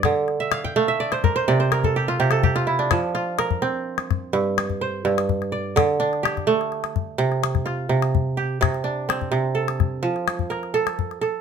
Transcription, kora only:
X:1
M:12/8
L:1/16
Q:3/8=84
K:F
V:1 name="Kora"
d2 z e f g f e d c B c d c B A G F G A G F E D- | D z F2 B6 z6 c6 d2- | d2 D2 G6 z6 F6 G2- | G2 D2 C4 A6 z2 B6 A2 |]
V:2 name="Kora" clef=bass
D,4 z2 A,4 z2 C,4 z2 C,4 z2 | F,4 z2 C4 z2 G,,4 z2 G,,4 z2 | D,4 z2 A,4 z2 C,4 z2 C,4 z2 | C,4 z2 C,4 z2 F,4 z2 A4 z2 |]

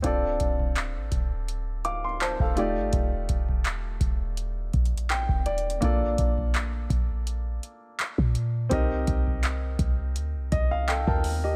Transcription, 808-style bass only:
X:1
M:4/4
L:1/16
Q:"Swing 16ths" 1/4=83
K:Bb
V:1 name="808-style bass" clef=bass
D,,,2 D,,,3 A,,, D,,,6- D,,, E,,,2 G,,, | E,,,2 E,,,4 E,,,4 B,,,3 E,,,3 | B,,,2 B,,,4 B,,,4 z3 B,,3 | C,,2 C,,4 C,,2 D,, C,, C,,3 E,,3 |]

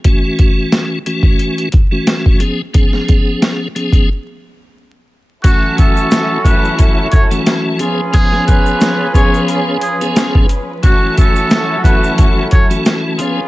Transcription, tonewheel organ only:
X:1
M:4/4
L:1/16
Q:"Swing 16ths" 1/4=89
K:F#m
V:1 name="Tonewheel organ"
[E,A,CF]6 [E,A,CF]4 z [E,A,CF]3 [^E,B,CG] z | [^E,B,CG]6 [E,B,CG]2 z8 | [E,A,CF]6 [E,A,CF]4 z [E,A,CF]3 [^E,B,CG] z | [^E,B,CG]6 [E,B,CG]4 z [E,B,CG]3 z2 |
[E,A,CF]6 [E,A,CF]4 z [E,A,CF]3 [^E,B,CG] z |]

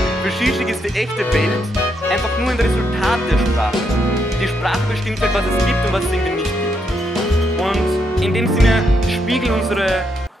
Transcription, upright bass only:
X:1
M:4/4
L:1/8
Q:"Swing" 1/4=140
K:Gb
V:1 name="Upright bass" clef=bass
G,,2 _F,,2 =B,,2 ^G,,2 | =E,,2 D,,2 =B,,,2 ^D,, z | D,, z C,,2 B,,,2 A,,,2 | G,,,2 B,,,2 D,, z G,,2 |
F,,2 E,,2 =D,,2 ^F,,2 | [K:Gm] G,, z F,,2 D,,2 C,,2 |]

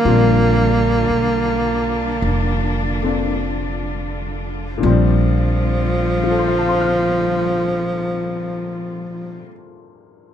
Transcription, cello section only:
X:1
M:4/4
L:1/8
Q:"Swing" 1/4=44
K:Bb
V:1 name="Cello section"
[D,G,DF]8 | [D,G,B,CF]8 |]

